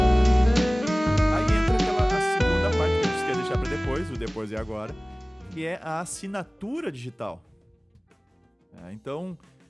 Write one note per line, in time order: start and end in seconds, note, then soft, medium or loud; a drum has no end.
0.00 0.47 B1 loud
0.00 2.36 G3 medium
0.00 2.37 A3 medium
0.00 2.41 D#4 medium
0.00 0.42 F#4 medium
0.00 2.38 F#5 medium
0.15 shaker soft
0.25 ride medium
0.25 high conga soft
0.25 shaker soft
0.45 0.84 B3 medium
0.45 shaker soft
0.56 snare loud
0.56 hi-hat pedal medium
0.56 ride medium
0.56 shaker medium
0.76 shaker soft
0.82 0.88 D4 medium
0.87 1.17 D#4 medium
0.87 ride medium
0.87 low conga medium
0.87 shaker soft
1.07 1.59 G1 medium
1.07 shaker soft
1.18 1.50 D#4 medium
1.18 kick medium
1.18 ride medium
1.18 shaker medium
1.38 shaker soft
1.48 1.70 E4 medium
1.48 kick medium
1.48 ride medium
1.48 low conga medium
1.48 shaker soft
1.68 2.13 F#4 loud
1.68 kick medium
1.68 ride soft
1.68 high conga medium
1.68 shaker soft
1.79 snare loud
1.79 hi-hat pedal soft
1.79 ride medium
1.79 shaker medium
1.99 kick medium
1.99 shaker soft
2.10 2.40 G4 loud
2.10 ride medium
2.10 low conga medium
2.10 shaker soft
2.30 shaker soft
2.39 2.94 E2 loud
2.39 2.48 F#3 medium
2.39 4.84 B3 medium
2.39 4.84 D4 medium
2.39 2.74 B4 loud
2.39 4.85 F#5 medium
2.39 kick loud
2.39 ride medium
2.39 shaker medium
2.46 4.87 E3 medium
2.62 shaker soft
2.72 3.05 A4 loud
2.72 ride medium
2.72 high conga soft
2.72 shaker medium
2.92 shaker soft
3.03 3.36 G4 loud
3.03 snare loud
3.03 hi-hat pedal medium
3.03 ride medium
3.03 shaker medium
3.23 shaker soft
3.34 3.64 F#4 medium
3.34 ride soft
3.34 low conga medium
3.34 shaker soft
3.53 4.07 F#2 medium
3.53 kick loud
3.53 shaker soft
3.65 4.23 E4 medium
3.65 ride medium
3.65 shaker medium
3.84 kick medium
3.84 shaker soft
3.96 ride medium
3.96 low conga medium
3.96 shaker soft
4.15 kick medium
4.15 ride soft
4.15 high conga medium
4.15 shaker soft
4.27 snare loud
4.27 hi-hat pedal medium
4.27 ride medium
4.27 shaker medium
4.47 shaker soft
4.57 4.74 E2 medium
4.57 kick medium
4.57 ride medium
4.57 low conga medium
4.57 shaker soft
4.78 shaker soft
4.86 5.42 C2 loud
4.86 7.31 G3 medium
4.86 7.31 A#3 medium
4.86 7.32 E4 medium
4.86 4.92 F4 medium
4.86 kick loud
4.86 ride medium
4.86 shaker medium
4.90 7.33 F#4 medium
4.90 5.43 F#4 loud
5.08 snare soft
5.08 shaker soft
5.19 ride medium
5.19 shaker soft
5.38 5.85 A#3 medium
5.38 ride soft
5.38 shaker soft
5.42 snare soft
5.50 snare loud
5.50 hi-hat pedal medium
5.50 ride medium
5.50 high conga medium
5.50 shaker medium
5.69 shaker soft
5.81 6.13 D4 medium
5.81 ride medium
5.81 low conga medium
5.81 shaker soft
6.00 6.54 A1 medium
6.00 high conga medium
6.00 shaker soft
6.12 6.46 E4 medium
6.12 kick medium
6.12 ride medium
6.12 high conga soft
6.12 shaker medium
6.32 shaker soft
6.43 6.66 D4 medium
6.43 kick medium
6.43 snare soft
6.43 ride medium
6.43 low conga medium
6.43 shaker soft
6.62 7.06 E4 medium
6.62 kick medium
6.62 high conga medium
6.62 shaker soft
6.73 snare loud
6.73 hi-hat pedal soft
6.73 ride medium
6.73 shaker medium
6.94 kick medium
6.94 snare soft
6.94 shaker medium
7.05 ride medium
7.05 low conga medium
7.05 shaker soft
7.25 ride soft